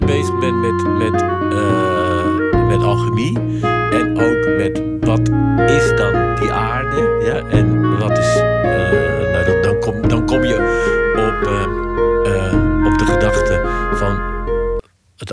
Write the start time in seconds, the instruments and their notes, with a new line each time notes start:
0.01 upright bass F#2, nylon-string guitar F#3, clarinet F4, frame drum
0.85 nylon-string guitar D#4, frame drum
1.14 nylon-string guitar F4, clarinet G#4
1.28 clarinet F#4
1.41 nylon-string guitar D#4
1.69 frame drum
1.97 nylon-string guitar D#4
2.24 nylon-string guitar D#4, frame drum
2.38 clarinet A#4
2.52 upright bass A#1, clarinet F4, nylon-string guitar F4, frame drum
3.36 nylon-string guitar D#4, frame drum
3.63 nylon-string guitar F4, clarinet G#4
3.91 nylon-string guitar D#4, clarinet G#4
4.19 clarinet A#4, frame drum
4.47 nylon-string guitar D#4
4.75 nylon-string guitar D#4
5.02 upright bass A#1, woodwind section C#3 A#3 G#4, nylon-string guitar D#4, frame drum
5.30 clarinet C#4
5.58 nylon-string guitar F4, clarinet A#4
5.86 nylon-string guitar G#4, clarinet A#4
6.14 nylon-string guitar F4, clarinet G#4
6.41 nylon-string guitar G#4, frame drum
6.70 clarinet G#4
6.97 nylon-string guitar A#4
7.53 upright bass A#1, nylon-string guitar D#4, frame drum
7.83 clarinet F#4
8.08 nylon-string guitar F4, clarinet D#5
8.36 nylon-string guitar G#4
8.64 nylon-string guitar F4, clarinet C#5
8.92 nylon-string guitar G#4, frame drum
9.20 clarinet C#5
9.48 nylon-string guitar A#4
10.03 upright bass F1, woodwind section D#3 G#3 F4, nylon-string guitar D#4, frame drum
10.32 clarinet C5
10.59 nylon-string guitar F4, clarinet A#4
10.87 nylon-string guitar G#4
11.14 nylon-string guitar F4, clarinet G#4
11.42 clarinet F#4, nylon-string guitar G#4, frame drum
11.69 clarinet F4
11.97 nylon-string guitar A#4
12.53 upright bass F1, nylon-string guitar D#4, frame drum
12.81 clarinet D#4
13.08 nylon-string guitar F4, clarinet C5
13.36 nylon-string guitar G#4
13.64 nylon-string guitar F4, clarinet G#4
13.92 nylon-string guitar G#4, frame drum
14.47 nylon-string guitar A#4, frame drum